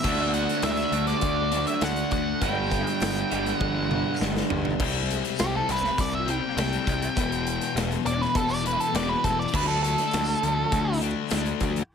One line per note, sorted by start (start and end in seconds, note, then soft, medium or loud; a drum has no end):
0.00 1.51 D3 medium
0.00 0.30 E5 loud
0.04 0.45 D2 loud
0.04 1.51 A3 medium
0.04 1.51 D4 medium
0.04 kick loud
0.04 crash loud
0.34 0.62 F#5 loud
0.34 closed hi-hat medium
0.49 snare soft
0.49 closed hi-hat medium
0.62 0.84 D2 loud
0.62 1.07 E5 loud
0.62 snare loud
0.62 closed hi-hat loud
0.77 closed hi-hat soft
0.92 1.13 D2 loud
0.92 2.41 A3 medium
0.92 4.43 D4 medium
0.92 closed hi-hat medium
0.96 2.42 D3 medium
1.07 1.67 D5 loud
1.07 snare soft
1.07 closed hi-hat soft
1.21 1.64 D2 loud
1.21 kick loud
1.21 closed hi-hat loud
1.52 1.81 D3 medium
1.52 1.81 A3 medium
1.52 1.84 D4 medium
1.52 closed hi-hat medium
1.67 1.81 E5 medium
1.67 closed hi-hat medium
1.81 2.02 D2 medium
1.81 2.40 D3 medium
1.81 2.41 A3 loud
1.81 4.81 D4 medium
1.81 2.11 F#5 loud
1.81 snare loud
1.81 closed hi-hat loud
1.96 closed hi-hat medium
2.11 2.33 D2 loud
2.11 2.40 F#5 medium
2.11 kick loud
2.11 closed hi-hat medium
2.41 2.83 G1 loud
2.41 3.88 G2 medium
2.41 3.89 D3 loud
2.41 3.88 G3 loud
2.41 3.55 G5 medium
2.41 kick loud
2.41 closed hi-hat loud
2.72 kick medium
2.72 snare soft
2.72 closed hi-hat medium
2.87 snare soft
2.87 closed hi-hat medium
3.01 3.22 G1 loud
3.01 snare loud
3.01 closed hi-hat loud
3.17 closed hi-hat soft
3.30 3.52 G1 loud
3.30 4.79 G2 medium
3.30 4.78 D3 medium
3.30 4.77 G3 medium
3.30 closed hi-hat medium
3.46 snare soft
3.46 closed hi-hat medium
3.55 4.17 F#5 medium
3.60 4.02 G1 medium
3.60 kick loud
3.60 high tom medium
3.89 4.18 G2 medium
3.89 4.19 D3 medium
3.89 4.18 G3 medium
3.89 mid tom medium
4.19 4.41 G1 medium
4.19 4.77 G2 medium
4.19 4.78 D3 medium
4.19 4.79 G3 medium
4.19 snare loud
4.37 snare medium
4.50 4.71 G1 medium
4.50 floor tom loud
4.65 floor tom loud
4.78 5.21 C2 loud
4.78 6.25 C3 medium
4.78 6.26 G3 medium
4.78 6.25 C4 loud
4.78 kick loud
4.78 crash loud
5.11 closed hi-hat medium
5.25 snare soft
5.25 closed hi-hat medium
5.39 5.60 C2 loud
5.39 5.54 G4 medium
5.39 snare loud
5.39 closed hi-hat loud
5.56 5.69 A4 loud
5.69 5.89 C2 loud
5.69 5.99 B4 medium
5.69 closed hi-hat medium
5.84 snare soft
5.98 6.39 C2 loud
5.98 6.14 D5 medium
5.98 kick loud
5.98 closed hi-hat loud
6.15 6.28 E5 medium
6.26 6.54 C3 medium
6.26 6.56 G3 medium
6.26 6.55 C4 medium
6.26 6.58 G5 loud
6.26 closed hi-hat medium
6.55 6.77 C2 loud
6.55 7.14 C3 medium
6.55 7.15 G3 medium
6.55 7.15 C4 medium
6.55 snare loud
6.55 closed hi-hat loud
6.60 7.74 G5 loud
6.73 closed hi-hat medium
6.87 7.07 C2 loud
6.87 kick loud
6.87 closed hi-hat medium
7.02 closed hi-hat medium
7.15 7.58 E1 loud
7.15 8.62 E2 medium
7.15 8.63 B2 medium
7.15 8.62 E3 loud
7.15 kick loud
7.15 closed hi-hat loud
7.32 closed hi-hat medium
7.47 closed hi-hat medium
7.61 snare soft
7.61 closed hi-hat medium
7.75 7.96 E1 loud
7.75 snare loud
7.75 closed hi-hat loud
7.92 closed hi-hat medium
8.05 8.26 E1 loud
8.05 8.22 D5 loud
8.05 closed hi-hat medium
8.21 8.35 B4 medium
8.21 snare soft
8.35 8.76 E1 loud
8.35 8.50 A4 medium
8.35 kick loud
8.35 closed hi-hat loud
8.50 8.64 D5 loud
8.63 8.92 E2 medium
8.63 8.93 B2 medium
8.63 8.92 E3 loud
8.63 8.80 B4 loud
8.63 closed hi-hat medium
8.80 8.94 A4 medium
8.80 closed hi-hat medium
8.93 9.14 E1 loud
8.93 9.51 E2 medium
8.93 9.51 B2 medium
8.93 9.53 E3 loud
8.93 9.09 D5 loud
8.93 snare loud
8.93 closed hi-hat loud
9.09 9.24 B4 loud
9.24 9.44 E1 loud
9.24 9.38 A4 medium
9.24 kick medium
9.24 closed hi-hat medium
9.39 9.53 D5 medium
9.51 9.94 D2 loud
9.51 10.99 D3 loud
9.51 11.00 A3 loud
9.51 11.00 D4 loud
9.51 kick loud
9.51 crash loud
9.55 9.67 B4 loud
9.68 9.81 A4 loud
9.83 10.98 A4 loud
9.83 snare soft
9.83 closed hi-hat medium
9.98 snare soft
9.98 closed hi-hat medium
10.13 10.34 D2 loud
10.13 snare loud
10.13 closed hi-hat loud
10.43 10.63 D2 loud
10.43 closed hi-hat medium
10.72 11.13 D2 loud
10.72 kick loud
10.72 closed hi-hat loud
11.01 11.29 D3 medium
11.01 11.30 A3 medium
11.01 11.33 D4 medium
11.01 closed hi-hat medium
11.31 11.52 D2 loud
11.31 11.84 D3 medium
11.31 11.84 A3 loud
11.31 11.84 D4 loud
11.31 snare loud
11.31 closed hi-hat loud
11.46 closed hi-hat medium
11.60 11.81 D2 loud
11.60 kick medium
11.60 closed hi-hat medium
11.76 closed hi-hat medium